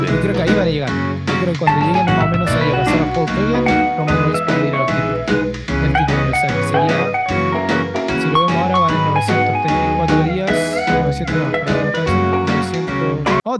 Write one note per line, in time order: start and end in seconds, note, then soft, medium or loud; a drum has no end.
0.07 0.72 B1 medium
0.07 0.30 E3 medium
0.07 0.30 G#3 medium
0.07 0.30 B3 medium
0.07 0.30 D#4 medium
0.07 0.31 G#4 medium
0.07 ride medium
0.34 snare medium
0.47 0.59 E3 medium
0.47 0.59 G#3 medium
0.47 0.59 B3 medium
0.47 0.59 D#4 medium
0.47 0.60 G#4 medium
0.47 snare medium
0.47 hi-hat pedal medium
0.47 ride medium
0.87 1.52 F#1 medium
0.87 1.10 C#3 medium
0.87 1.10 F#3 medium
0.87 1.10 A#3 medium
0.87 1.10 C#4 medium
0.87 1.11 F#4 medium
0.87 ride medium
1.27 1.39 C#3 medium
1.27 1.40 F#3 medium
1.27 1.40 A#3 medium
1.27 1.40 C#4 medium
1.27 1.40 F#4 medium
1.27 snare medium
1.27 hi-hat pedal medium
1.27 ride medium
1.55 ride medium
1.67 2.02 G#1 medium
1.67 1.91 C#3 medium
1.67 1.91 F#3 medium
1.67 1.91 A#3 medium
1.67 1.91 C#4 medium
1.67 1.91 F#4 medium
1.67 1.80 A5 loud
1.67 snare soft
1.81 1.94 A5 medium
1.81 snare medium
1.94 2.07 G#5 loud
1.94 snare medium
2.07 2.42 A#1 medium
2.07 2.20 C#3 medium
2.07 2.20 F#3 medium
2.07 2.20 A#3 medium
2.07 2.20 C#4 medium
2.07 2.20 F#4 medium
2.07 2.20 F#5 medium
2.07 hi-hat pedal medium
2.07 mid tom medium
2.20 2.33 E5 medium
2.20 mid tom medium
2.34 2.47 E5 medium
2.34 mid tom loud
2.46 3.12 B1 medium
2.46 2.70 B2 medium
2.46 2.70 F#3 medium
2.46 2.70 A#3 medium
2.46 2.70 D#4 medium
2.46 2.70 F#4 medium
2.46 2.60 D5 loud
2.46 kick medium
2.46 crash medium
2.61 2.74 B4 medium
2.73 2.87 F#4 medium
2.87 3.00 B2 medium
2.87 3.00 F#3 medium
2.87 3.00 A#3 medium
2.87 3.00 D4 loud
2.87 3.00 D#4 medium
2.87 3.00 F#4 medium
2.87 snare medium
2.87 hi-hat pedal medium
2.87 ride medium
2.98 3.21 F#4 loud
3.14 ride soft
3.27 3.62 C#2 medium
3.27 3.50 B2 medium
3.27 3.50 F#3 medium
3.27 3.50 A#3 medium
3.27 3.50 D#4 medium
3.27 3.50 F#4 medium
3.27 ride medium
3.53 4.05 B3 medium
3.53 4.05 D#4 medium
3.53 4.05 F#4 medium
3.53 4.05 A#4 medium
3.53 4.05 B4 medium
3.66 4.02 D#2 medium
3.66 3.80 B2 medium
3.66 3.80 F#3 medium
3.66 3.80 A#3 medium
3.66 3.80 D#4 medium
3.66 3.81 F#4 medium
3.66 4.06 F#5 loud
3.66 snare medium
3.66 hi-hat pedal medium
3.66 ride medium
4.07 4.72 E2 medium
4.07 4.31 E3 medium
4.07 4.31 G#3 medium
4.07 4.31 B3 medium
4.07 4.31 D#4 medium
4.07 4.31 G#4 medium
4.07 4.34 D#5 medium
4.07 ride medium
4.34 4.46 E5 loud
4.47 4.60 E3 medium
4.47 4.60 G#3 medium
4.47 5.09 B3 medium
4.47 4.60 B3 medium
4.47 5.09 D#4 medium
4.47 4.60 D#4 medium
4.47 5.09 E4 medium
4.47 5.09 G#4 medium
4.47 4.60 G#4 medium
4.47 5.10 B4 medium
4.47 4.73 E5 loud
4.47 snare medium
4.47 hi-hat pedal medium
4.47 ride medium
4.73 4.87 C#5 loud
4.87 5.22 A#1 medium
4.87 5.10 E3 medium
4.87 5.11 G#3 medium
4.87 5.11 B3 medium
4.87 5.11 D#4 medium
4.87 5.11 G#4 medium
4.87 5.14 E5 loud
4.87 ride medium
5.27 5.62 B1 medium
5.27 5.40 E3 medium
5.27 5.40 G#3 medium
5.27 5.40 B3 medium
5.27 5.40 D#4 medium
5.27 5.40 G#4 medium
5.27 snare medium
5.27 hi-hat pedal medium
5.27 ride medium
5.54 ride soft
5.68 6.32 C#2 medium
5.68 5.91 C#3 medium
5.68 5.91 E3 medium
5.68 5.91 B3 medium
5.68 5.91 C#4 medium
5.68 5.91 G#4 medium
5.68 ride medium
5.95 6.08 G#5 loud
6.08 6.20 C#3 medium
6.08 6.20 E3 medium
6.08 6.21 B3 medium
6.08 6.21 C#4 medium
6.08 6.21 G#4 medium
6.08 6.33 D#5 loud
6.08 snare medium
6.08 hi-hat pedal medium
6.08 ride medium
6.33 6.47 F#5 medium
6.33 ride medium
6.48 7.12 G#1 medium
6.48 6.71 C#3 medium
6.48 6.71 E3 medium
6.48 6.71 B3 medium
6.48 6.71 C#4 medium
6.48 6.71 G#4 medium
6.48 6.74 C#5 medium
6.48 ride medium
6.74 6.86 B3 medium
6.74 6.86 C#4 medium
6.74 6.86 E4 medium
6.74 6.86 G#4 medium
6.74 6.87 B4 medium
6.74 6.87 G#5 loud
6.87 7.00 C#3 medium
6.87 7.01 E3 medium
6.87 7.01 B3 medium
6.87 7.01 C#4 medium
6.87 7.01 G#4 medium
6.87 7.13 D#5 medium
6.87 snare medium
6.87 hi-hat pedal soft
6.87 ride medium
7.14 7.27 F#5 medium
7.26 7.92 F#2 medium
7.26 7.51 C#3 medium
7.26 7.51 E3 medium
7.26 7.51 C#4 medium
7.26 7.53 C#5 loud
7.26 ride medium
7.30 7.52 A#3 medium
7.30 7.52 F#4 medium
7.52 7.66 A#3 medium
7.52 7.66 C#4 medium
7.52 7.66 E4 medium
7.52 7.66 F#4 medium
7.52 7.92 A#4 loud
7.52 7.67 A#4 medium
7.69 7.81 C#3 medium
7.69 7.80 E3 medium
7.69 7.81 A#3 medium
7.69 7.81 C#4 medium
7.69 7.81 F#4 medium
7.69 snare medium
7.69 hi-hat pedal medium
7.69 ride medium
7.94 8.06 A#3 medium
7.94 8.06 C#4 medium
7.94 8.07 E4 medium
7.94 8.07 F#4 medium
7.94 8.07 A#4 medium
7.94 ride medium
8.08 8.42 E2 medium
8.08 8.31 C#3 medium
8.08 8.31 E3 medium
8.08 8.31 A#3 medium
8.08 8.31 C#4 medium
8.08 8.31 F#4 medium
8.08 ride medium
8.35 8.48 C#6 loud
8.48 8.82 F#2 medium
8.48 8.60 C#3 medium
8.48 8.61 E3 medium
8.48 8.61 A#3 medium
8.48 8.61 C#4 medium
8.48 8.61 F#4 medium
8.48 8.74 G#5 loud
8.48 snare medium
8.48 hi-hat pedal medium
8.48 ride medium
8.74 8.87 C#6 medium
8.74 ride soft
8.87 9.52 G#2 medium
8.87 9.10 D#3 medium
8.87 9.11 F#3 medium
8.87 9.11 B3 medium
8.87 9.11 D#4 medium
8.87 9.11 G#4 medium
8.87 9.15 B5 medium
8.87 ride medium
9.16 9.28 G#5 medium
9.28 9.40 D#3 medium
9.28 9.40 F#3 medium
9.28 9.89 G#3 medium
9.28 9.40 B3 medium
9.28 9.89 B3 medium
9.28 9.90 D#4 medium
9.28 9.40 D#4 medium
9.28 9.90 F#4 medium
9.28 9.40 G#4 medium
9.28 9.90 G#4 medium
9.28 9.55 F#5 medium
9.28 snare medium
9.28 hi-hat pedal medium
9.28 ride medium
9.55 10.32 G#5 loud
9.68 10.32 D#2 medium
9.68 9.91 D#3 medium
9.68 9.91 F#3 medium
9.68 9.91 B3 medium
9.68 9.91 D#4 medium
9.68 9.91 G#4 medium
9.68 ride medium
10.08 10.20 D#3 medium
10.08 10.20 F#3 medium
10.08 10.20 B3 medium
10.08 10.20 D#4 medium
10.08 10.21 G#4 medium
10.08 snare medium
10.08 hi-hat pedal medium
10.08 ride medium
10.47 10.80 E2 medium
10.47 10.71 E3 medium
10.47 10.72 G#3 medium
10.47 10.70 G#3 medium
10.47 10.72 B3 medium
10.47 10.71 B3 medium
10.47 10.72 D#4 medium
10.47 10.71 D#4 medium
10.47 10.72 E4 medium
10.47 10.72 G#4 medium
10.47 10.71 G#4 medium
10.47 10.74 E5 loud
10.47 ride medium
10.73 11.29 F#5 loud
10.87 11.22 C#2 medium
10.87 11.00 E3 medium
10.87 11.00 G#3 medium
10.87 11.00 B3 medium
10.87 11.00 D#4 medium
10.87 11.00 G#4 medium
10.87 snare medium
10.87 hi-hat pedal medium
10.87 ride medium
11.27 11.61 D#2 medium
11.27 11.50 E3 medium
11.27 11.50 G#3 medium
11.27 11.50 B3 medium
11.27 11.51 D#4 medium
11.27 11.51 G#4 medium
11.27 11.51 E5 loud
11.27 ride medium
11.54 11.66 E5 loud
11.66 12.01 E2 medium
11.66 11.79 E3 medium
11.66 11.79 G#3 medium
11.66 11.79 B3 medium
11.66 11.80 D#4 medium
11.66 11.80 G#4 medium
11.66 11.93 D5 loud
11.66 snare medium
11.66 hi-hat pedal medium
11.66 ride medium
11.94 12.07 B4 medium
11.94 ride medium
12.06 12.71 F#2 medium
12.06 12.30 C#3 medium
12.06 12.30 F#3 medium
12.06 12.30 A#3 medium
12.06 12.30 C#4 medium
12.06 12.84 F#4 loud
12.06 12.31 F#4 medium
12.06 ride medium
12.32 12.84 F#3 medium
12.32 12.84 A#3 medium
12.32 12.84 C#4 medium
12.32 12.84 F#4 medium
12.32 12.84 A#4 medium
12.47 12.59 C#3 medium
12.47 12.60 F#3 medium
12.47 12.60 A#3 medium
12.47 12.60 C#4 medium
12.47 12.60 F#4 medium
12.47 snare medium
12.47 hi-hat pedal medium
12.47 ride medium
12.74 ride medium
12.87 13.40 C#2 medium
12.87 13.10 C#3 medium
12.87 13.10 F#3 medium
12.87 13.10 A#3 medium
12.87 13.10 C#4 medium
12.87 13.10 F#4 medium
13.26 13.39 C#3 medium
13.26 13.40 F#3 medium
13.26 13.39 F#3 medium
13.26 13.40 A#3 medium
13.26 13.39 A#3 medium
13.26 13.40 C#4 medium
13.26 13.39 C#4 medium
13.26 13.40 F#4 medium
13.26 13.39 F#4 medium
13.26 13.40 A#4 medium
13.26 13.40 E5 medium
13.26 13.40 C#6 loud
13.26 snare medium
13.26 hi-hat pedal medium
13.26 ride medium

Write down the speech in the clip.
Sí. Yo creo que ahí van a llegar. Yo creo que cuando lleguen más o menos ahí a pasar a Hulk Hogan, Roman Reigns perderá los títulos. El título universal, que sería, si lo vemos ahora, van en 934 días. 900, no, perdón, ¿cómo estaba diciendo? 900. Oh,